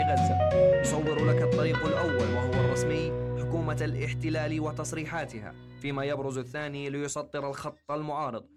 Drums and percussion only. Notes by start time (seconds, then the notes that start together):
0.17 kick, snare, hi-hat pedal, ride
0.51 kick, ride
0.84 kick, snare, hi-hat pedal, ride
1.06 ride
1.18 kick, ride
1.52 kick, snare, hi-hat pedal, ride
1.86 kick, ride
2.19 kick, snare, hi-hat pedal, ride
2.52 kick, crash
2.74 cymbal swell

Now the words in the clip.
غزة. يصور لك الطريق الأول وهو الرسمي حكومة الاحتلال وتصريحاتها فيما يبرز الثاني ليسطر الخط المعارض